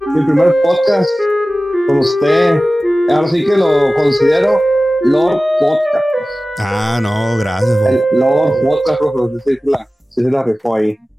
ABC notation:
X:1
M:12/8
L:1/8
Q:3/8=71
K:Fm
V:1 name="Clarinet"
D c2 B A G F G A B F z | [K:Cm] G A2 B c2 F e2 d =B2 | =B3 c6 z3 |]